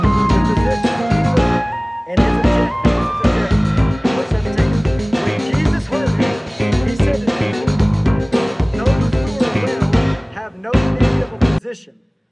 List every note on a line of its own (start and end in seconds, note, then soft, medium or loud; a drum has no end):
0.03 0.24 C2 medium
0.03 0.16 G#3 medium
0.03 0.32 C6 loud
0.03 muted clean electric guitar stroke soft
0.03 kick medium
0.03 open hi-hat medium
0.16 0.28 G#3 medium
0.16 0.29 D#4 medium
0.16 0.29 G#4 medium
0.16 closed hi-hat medium
0.29 0.51 A#1 medium
0.29 0.51 G#3 medium
0.29 0.43 D#4 medium
0.29 0.43 G#4 loud
0.29 0.67 A#5 loud
0.29 muted clean electric guitar stroke soft
0.29 kick loud
0.29 closed hi-hat loud
0.43 muted clean electric guitar stroke soft
0.43 closed hi-hat medium
0.56 0.70 G#3 medium
0.56 0.69 A#3 medium
0.56 0.70 D#4 medium
0.56 0.70 G#4 medium
0.56 kick medium
0.56 closed hi-hat medium
0.65 1.02 G#5 loud
0.70 0.82 G#3 medium
0.70 muted clean electric guitar stroke medium
0.70 closed hi-hat medium
0.83 snare loud
0.83 tambourine medium
0.97 1.09 A#3 medium
0.97 1.36 F5 medium
0.97 muted clean electric guitar stroke soft
0.97 closed hi-hat soft
1.09 1.22 G#1 loud
1.09 1.27 G#3 medium
1.09 1.24 D#4 medium
1.09 1.23 G4 medium
1.09 muted clean electric guitar stroke soft
1.09 closed hi-hat medium
1.24 1.35 G#1 medium
1.24 1.35 C4 medium
1.24 muted clean electric guitar stroke soft
1.24 closed hi-hat soft
1.36 1.56 A#1 loud
1.36 1.55 D4 loud
1.36 1.56 G#4 loud
1.36 1.56 C5 loud
1.36 1.74 G#5 loud
1.36 kick loud
1.36 snare loud
1.36 crash medium
1.72 1.99 A#5 medium
2.16 2.36 A#1 loud
2.16 2.36 D4 loud
2.16 2.36 G#4 loud
2.16 2.36 D5 medium
2.16 2.45 G#5 medium
2.16 kick loud
2.16 snare loud
2.43 2.63 A#1 loud
2.43 2.62 D4 loud
2.43 2.63 G#4 loud
2.43 2.63 D5 loud
2.43 2.72 A#5 loud
2.43 kick loud
2.43 snare loud
2.71 2.99 C6 medium
2.84 3.03 A#1 loud
2.84 3.02 D4 loud
2.84 3.03 G#4 loud
2.84 3.03 D5 loud
2.84 kick loud
2.84 snare loud
2.98 3.25 D6 loud
3.23 3.43 A#1 loud
3.23 3.42 D4 loud
3.23 3.43 G#4 loud
3.23 3.43 C5 loud
3.23 kick loud
3.23 snare loud
3.23 crash medium
3.51 3.72 G#1 loud
3.51 3.63 G#3 medium
3.51 kick loud
3.51 closed hi-hat medium
3.65 muted clean electric guitar stroke soft
3.65 closed hi-hat medium
3.77 3.89 G#1 medium
3.77 3.90 G3 medium
3.77 3.94 C4 medium
3.77 3.95 G4 medium
3.77 3.95 A#4 medium
3.77 kick loud
3.77 closed hi-hat medium
3.91 closed hi-hat soft
4.04 4.16 G3 medium
4.04 4.21 C4 medium
4.04 4.22 G4 medium
4.04 4.22 A#4 medium
4.04 snare loud
4.19 closed hi-hat soft
4.31 muted clean electric guitar stroke soft
4.31 kick medium
4.31 open hi-hat medium
4.45 4.56 G#3 medium
4.45 4.56 C4 medium
4.45 4.57 G4 medium
4.45 4.57 C5 medium
4.45 closed hi-hat soft
4.57 4.79 G#1 loud
4.57 4.75 C4 medium
4.57 4.72 G4 medium
4.57 4.72 C5 medium
4.57 kick medium
4.57 snare soft
4.57 closed hi-hat loud
4.72 4.83 A#3 medium
4.72 muted clean electric guitar stroke soft
4.72 closed hi-hat medium
4.85 4.98 C4 medium
4.85 4.99 G4 medium
4.85 4.98 C5 medium
4.85 muted clean electric guitar stroke soft
4.85 kick medium
4.85 closed hi-hat medium
4.99 5.10 G#3 medium
4.99 muted clean electric guitar stroke medium
4.99 closed hi-hat medium
5.13 snare loud
5.25 5.36 G#2 medium
5.25 5.36 G3 medium
5.25 muted clean electric guitar stroke soft
5.25 closed hi-hat soft
5.38 5.55 C4 medium
5.38 5.52 G4 medium
5.38 5.51 A#4 medium
5.38 muted clean electric guitar stroke soft
5.38 closed hi-hat medium
5.52 5.63 G1 medium
5.52 5.63 G3 medium
5.52 muted clean electric guitar stroke soft
5.52 closed hi-hat soft
5.65 5.76 G#1 loud
5.65 5.77 G#3 medium
5.65 kick loud
5.65 closed hi-hat medium
5.80 muted clean electric guitar stroke soft
5.80 closed hi-hat medium
5.91 6.04 G3 medium
5.91 6.08 C4 medium
5.91 6.09 G4 medium
5.91 6.09 A#4 loud
5.91 closed hi-hat medium
6.06 6.16 G#1 medium
6.06 closed hi-hat soft
6.18 6.30 G#2 medium
6.18 6.31 G3 medium
6.18 6.35 C4 medium
6.18 6.36 G4 medium
6.18 6.36 A#4 medium
6.18 snare loud
6.33 closed hi-hat soft
6.45 muted clean electric guitar stroke soft
6.45 muted slap bass stroke soft
6.45 open hi-hat medium
6.59 6.69 G#2 loud
6.59 6.70 G#3 medium
6.59 6.70 C4 soft
6.59 6.71 G4 medium
6.59 6.71 C5 medium
6.59 closed hi-hat soft
6.71 6.92 C4 medium
6.71 6.85 G4 medium
6.71 6.85 C5 loud
6.71 kick medium
6.71 closed hi-hat loud
6.86 6.97 A#3 medium
6.86 muted clean electric guitar stroke soft
6.86 muted slap bass stroke soft
6.86 closed hi-hat medium
6.99 7.10 G2 medium
6.99 7.12 C4 medium
6.99 7.12 G4 medium
6.99 7.12 C5 medium
6.99 muted clean electric guitar stroke soft
6.99 kick medium
6.99 closed hi-hat medium
7.13 7.24 G#3 medium
7.13 muted clean electric guitar stroke soft
7.13 closed hi-hat medium
7.27 snare loud
7.39 7.50 G#2 medium
7.39 7.51 G3 medium
7.39 muted clean electric guitar stroke medium
7.39 closed hi-hat soft
7.52 7.73 C4 medium
7.52 7.66 G4 medium
7.52 7.65 A#4 medium
7.52 muted clean electric guitar stroke soft
7.52 closed hi-hat medium
7.66 7.77 G1 medium
7.66 7.77 G#3 medium
7.66 muted clean electric guitar stroke soft
7.66 closed hi-hat medium
7.79 8.00 G#1 loud
7.79 7.91 G#3 medium
7.79 kick loud
7.79 closed hi-hat medium
7.93 muted clean electric guitar stroke soft
7.93 closed hi-hat medium
8.05 8.17 G#1 loud
8.05 8.18 G3 medium
8.05 8.23 C4 medium
8.05 8.23 G4 medium
8.05 8.23 A#4 loud
8.05 kick loud
8.05 closed hi-hat medium
8.19 closed hi-hat soft
8.32 8.45 G3 medium
8.32 8.49 C4 medium
8.32 8.50 G4 loud
8.32 8.50 A#4 medium
8.32 snare loud
8.32 tambourine medium
8.47 closed hi-hat medium
8.59 muted clean electric guitar stroke soft
8.59 kick loud
8.59 open hi-hat medium
8.73 8.84 G#3 medium
8.73 8.84 C4 medium
8.73 8.85 G4 medium
8.73 8.85 C5 medium
8.73 closed hi-hat medium
8.86 9.07 G#1 medium
8.86 9.03 C4 medium
8.86 9.00 G4 medium
8.86 9.00 C5 medium
8.86 kick loud
8.86 snare soft
8.86 closed hi-hat loud
9.00 9.11 A#3 medium
9.00 muted clean electric guitar stroke medium
9.00 closed hi-hat medium
9.12 9.26 C4 medium
9.12 9.27 G4 medium
9.12 9.27 C5 medium
9.12 muted clean electric guitar stroke soft
9.12 kick medium
9.12 closed hi-hat medium
9.26 9.37 G#3 medium
9.26 muted clean electric guitar stroke medium
9.26 closed hi-hat medium
9.40 snare loud
9.40 tambourine loud
9.53 9.64 G#2 loud
9.53 9.64 G3 medium
9.53 muted clean electric guitar stroke medium
9.53 closed hi-hat soft
9.66 9.83 C4 medium
9.66 9.80 G4 medium
9.66 9.79 A#4 medium
9.66 muted clean electric guitar stroke soft
9.66 closed hi-hat medium
9.80 9.91 G1 medium
9.80 9.91 G3 medium
9.80 muted clean electric guitar stroke soft
9.80 closed hi-hat soft
9.92 10.12 G#1 loud
9.92 10.11 C4 loud
9.92 10.12 G4 loud
9.92 10.12 A#4 loud
9.92 kick loud
9.92 snare loud
9.92 crash medium
10.73 10.92 G#1 loud
10.73 10.93 C4 loud
10.73 10.92 G4 loud
10.73 10.92 C5 loud
10.73 kick loud
10.73 snare loud
11.00 11.19 G#1 medium
11.00 11.19 C4 loud
11.00 11.19 G4 loud
11.00 11.19 C5 loud
11.00 kick loud
11.00 snare loud
11.41 11.58 G#1 loud
11.41 11.58 C4 loud
11.41 11.58 G4 loud
11.41 11.58 C5 loud
11.41 kick loud
11.41 snare loud